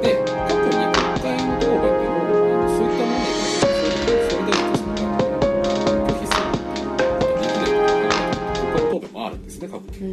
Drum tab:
CC |--------------------------------|--------------------------------|x-------------------------------|--------------------------------|
HH |x---x---x---x---x---x---x---x---|--------------------------------|x---xxxxx---x---x---x---x---x---|x---xxxxx---x---x---x---x---x---|
CP |----------------x---------------|--------------------------------|----------------x---------------|----------------x---------------|
SD |--------------------------------|--------------------------------|--------------------------------|----------------------------r---|
BD |o-------------------o-----------|--------------------------------|o-------------------o-------o---|o-----------o-------o-----------|

CC |--------------------------------|
HH |x---xxxxx---x---x---x---x---x---|
CP |----------------x---------------|
SD |--------------------------------|
BD |o-------------------o-------o---|